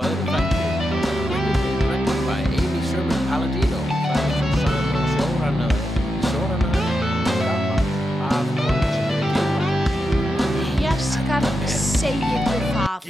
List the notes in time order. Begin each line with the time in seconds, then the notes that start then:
Already playing: G2 D3 G3 B3 D4
0.00 F#2, snare, open hi-hat
0.27 B4 E5
0.39 kick
0.51 E2 G2 D3 G3 B3 D4, kick, open hi-hat
0.79 B4 D5
0.91 E4 G4
1.03 D2, snare, open hi-hat
1.30 E4 G4
1.54 C2 C3 G3 C4 E4, kick, open hi-hat
1.81 kick
2.07 D2, snare, open hi-hat
2.46 kick
2.58 E2 C3 G3 C4 E4, kick, open hi-hat
3.10 C2, snare, open hi-hat
3.62 D2 D3 F#3 A3 D4, kick, open hi-hat
3.90 F#5 A5, muted fingered electric bass stroke
4.02 D5 F#5
4.14 C#2 A4 E5, snare, open hi-hat
4.29 B4 D5
4.42 A4 C#5
4.53 G4 B4, kick
4.66 B1 D3 F#3 A3 D4 F#4 A4, kick, open hi-hat
4.95 F#4 A4
5.18 A#1, snare, open hi-hat
5.70 A1 A2 E3 A3 C#4 E4, kick, open hi-hat
5.96 kick
6.23 C#2, snare, open hi-hat
6.61 kick
6.74 E2 A2 E3 A3 C#4 E4 A4, kick, open hi-hat
6.87 G4 C5
7.02 F#4 A4
7.25 F#2 A4 C5, snare, open hi-hat
7.41 C#5 E5
7.78 G2 D3 G3 B3 D4, kick, open hi-hat
8.30 B2, snare, open hi-hat
8.57 B4 E5
8.69 kick
8.82 G2 A2 D3 G3 B3 D4, kick, open hi-hat
9.09 B4 D5
9.22 E4 G4
9.35 G2, snare, open hi-hat
9.61 E4 G4
9.86 E2 C3 G3 C4 E4, kick, open hi-hat
10.12 kick
10.39 D2, snare, open hi-hat
10.78 kick
10.91 C2 C3 G3 C4 E4, kick, open hi-hat
11.43 G1, snare, open hi-hat
11.94 A1 D3 A3 D4 F#4, kick, open hi-hat
12.22 F#5 A5
12.34 D5 F#5
12.46 B1 A4, snare, open hi-hat
12.50 E5
12.61 B4 D5
12.74 A4 C#5